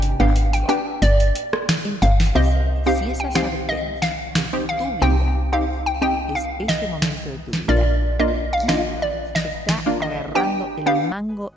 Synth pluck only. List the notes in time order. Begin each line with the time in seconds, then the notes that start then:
0.20 F5
0.53 G5
0.69 G5
1.02 D5
2.02 F5
2.36 D#5
2.87 F5
3.20 G5
3.36 F5
3.69 D#5
4.02 F5
4.69 F5
5.02 G5
5.53 F5
5.86 G5
6.02 G5
6.35 F5
6.68 D#5
7.69 D5
8.20 D#5
8.53 F5
8.68 D#5
9.02 D5
9.35 D#5
10.02 D#5
10.35 G5
10.87 F5